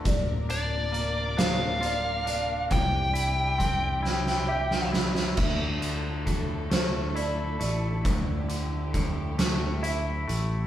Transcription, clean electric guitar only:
X:1
M:6/8
L:1/8
Q:3/8=45
K:Dm
V:1 name="Clean electric guitar"
B,, D B, D F D | C, E C E G E | D,, D, A,, A, E A, | D,, D, A,, A, E A, |]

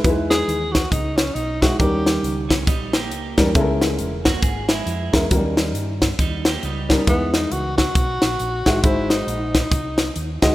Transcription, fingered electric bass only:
X:1
M:4/4
L:1/8
Q:"Swing" 1/4=136
K:Elyd
V:1 name="Fingered electric bass" clef=bass
E,,2 D,,2 C,,2 B,,,2 | D,,2 C,,2 A,,,2 C,, E,, | C,,2 E,,,2 G,,,2 ^E,, =E,, | D,,2 =G,,2 D,,2 C,,2 |
E,,2 C,,2 B,,, A,,, A,,, =A,,, | G,,,2 A,,,2 ^B,,,2 D,, =D,, |]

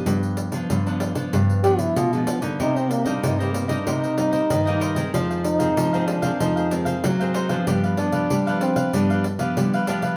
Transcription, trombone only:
X:1
M:4/4
L:1/16
Q:1/4=95
K:Gphr
V:1 name="Trombone"
G,2 z8 G =E F A, =B, D | E C B, D E G, B, D E8 | z2 E4 D2 E2 z6 | z2 D4 C2 D2 z6 |]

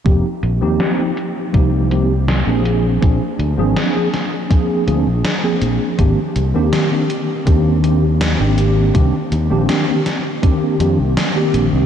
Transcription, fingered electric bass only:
X:1
M:4/4
L:1/16
Q:1/4=81
K:Fdor
V:1 name="Fingered electric bass" clef=bass
F,,, z B,,, E,, z4 C,,4- C,, B,,,3 | B,,, z D,, A,,, z6 D,, B,,, z2 B,,, z | A,,, z C,, E,, z4 E,,4- E,, A,,,3 | C,, z E,, B,,, z6 F,, C,, z2 B,,, C,, |]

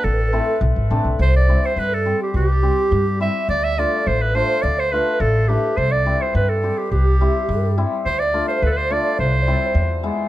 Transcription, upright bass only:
X:1
M:2/4
L:1/16
Q:1/4=105
K:Am
V:1 name="Upright bass" clef=bass
A,,,4 B,,, ^G,,, A,,, B,,, | [K:C] C,,4 G,,4 | C,,4 G,,4 | D,,4 A,,,4 |
D,,4 A,,,4 | C,,4 G,,4 | C,,4 G,,4 | D,,4 D,,4 |
C,,4 E,,4 |]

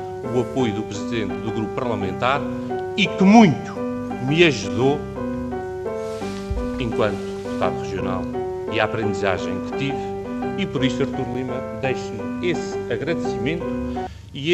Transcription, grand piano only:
X:1
M:4/4
L:1/8
Q:1/4=171
K:G
V:1 name="Grand piano"
[F,Ff] [A,Ac]2 [G,Gg]2 [B,Bd]2 [G,Gg] | [G,Gg]2 [B,Bd] [G,Gg]2 [B,,Bc]2 [F,Ff]- | [F,Ff] [A,Ac]2 [G,Gg]2 [B,Bd]2 [G,Gg] | [G,Gg]2 [B,Bd] [G,Gg]2 [B,,Bc]2 [F,Ff]- |
[F,Ff] [A,Ac]2 [G,Gg]2 [B,Bd]2 [G,Gg] | [G,Gg]2 [B,Bd] [G,Gg]2 [B,,Bc]2 [F,Ff]- | [F,Ff] [A,Ac]2 [G,Gg]2 [B,Bd]2 [G,Gg] | [G,Gg]2 [B,Bd] [G,Gg]2 [B,,Bc]2 [F,Ff]- |
[F,Ff] [A,Ac]2 [G,Gg]2 [B,Bd]2 [G,Gg] | [G,Gg]2 [B,Bd] [G,Gg]2 [B,,Bc]2 [F,Ff] |]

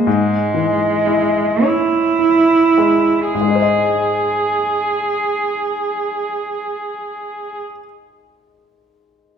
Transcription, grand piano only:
X:1
M:6/8
L:1/8
Q:3/8=39
K:Ab
V:1 name="Grand piano"
A,, _F, _F d F A, | [A,,A,Ece]6- | [A,,A,Ece]6 |]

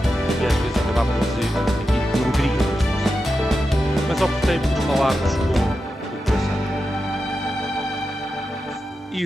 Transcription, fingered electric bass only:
X:1
M:4/4
L:1/8
Q:"Swing" 1/4=130
K:G
V:1 name="Fingered electric bass" clef=bass
E,,,2 G,,, E,,, B,,,2 A,,,2 | A,,,2 B,,, A,,, G,,,2 C,, ^C,, | D,,2 B,,, C,, D,,2 =F,,, ^F,,, | G,,, z2 G,,,4- G,,,- |
G,,,8 |]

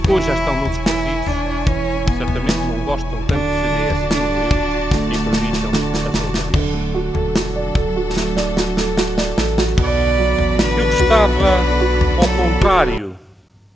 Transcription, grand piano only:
X:1
M:4/4
L:1/16
Q:1/4=74
K:Dlyd
V:1 name="Grand piano"
E,2 E,2 E,4 E,4 E,4 | D,2 D,2 D,4 D,4 D,4 | D, A, F A F d A F A, d F A F d A F | B,,2 F,2 D2 F2 D2 F2 F,2 F2 |]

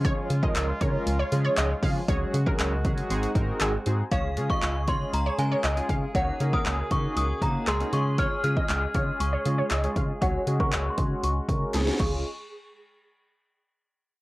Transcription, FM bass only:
X:1
M:4/4
L:1/8
Q:1/4=118
K:Db
V:1 name="FM bass" clef=bass
D, D, D,, D, D,, D, D,, D, | D,, D, D,, D, A,,, A,, A,,, A,, | D,, D, D,, D, D,, D, D,, D, | D,, D, D,, D, D,, D, D,, D,- |
D, D, D,, D, D,, D, D,, D, | D,, D, D,, D, D,, D, D,, D,, | z8 |]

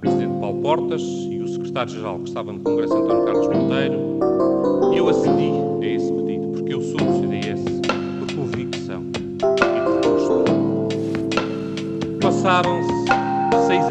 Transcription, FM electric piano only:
X:1
M:4/4
L:1/16
Q:"Swing 16ths" 1/4=69
K:Aphr
V:1 name="FM electric piano"
z12 [DB] [Ec] [Fd] [DB]- | [DB] z2 [^Fd] [Ec] [D=B] [=B,G] [CA]2 z6 z | z8 z3 [Ge] [Fd] [Ec] [DB] [CA]- | [CA] z8 z b2 g2 [_DBf]2 |]
V:2 name="FM electric piano" clef=bass
[A,,D,G,CF]12- [A,,D,G,CF]2 z2 | [A,,D,G,=B,CE]8 [_B,,_E,_A,_DF]8 | [A,,D,G,CEF]12- [A,,D,G,CEF]2 z2 | [A,,D,G,CE]8 [B,,_E,_A,_DF]8 |]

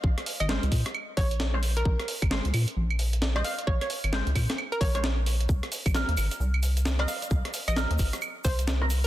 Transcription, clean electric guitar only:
X:1
M:4/4
L:1/16
Q:"Swing 16ths" 1/4=132
K:Bbm
V:1 name="Clean electric guitar"
z4 [A,Dc] z8 [A,Dc] z2 | z4 [A,Dc] z8 [A,Dc] z2 | z4 [A,Dc] z6 [A,Dc] z4 | z4 [G,CB] z8 [G,CB] z2 |
z4 [G,CB] z8 [G,CB] z2 |]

